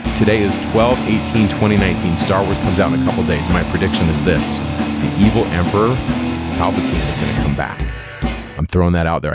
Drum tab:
CC |----------------|----------------|----------------|----------------|
SD |o---o---o---o---|o---o---o---o---|o---o---o---o---|o---o---o---o-oo|
FT |o-o-o-o-o-o-o-o-|o-o-o-o-o-o-o-o-|o-o-o-o-o-o-o-o-|o-o-o-o-o-o-----|
BD |o------oo-------|o------oo-------|o------oo-------|o------oo-------|

CC |x---x---x---x---|
SD |----o-------o---|
FT |----------------|
BD |o---o---o---o---|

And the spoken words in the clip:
Today is 12 18 2019. Star Wars comes out in a couple days. My prediction is this the evil emperor, Palpatine, is going to come back. I'm throwing that out there.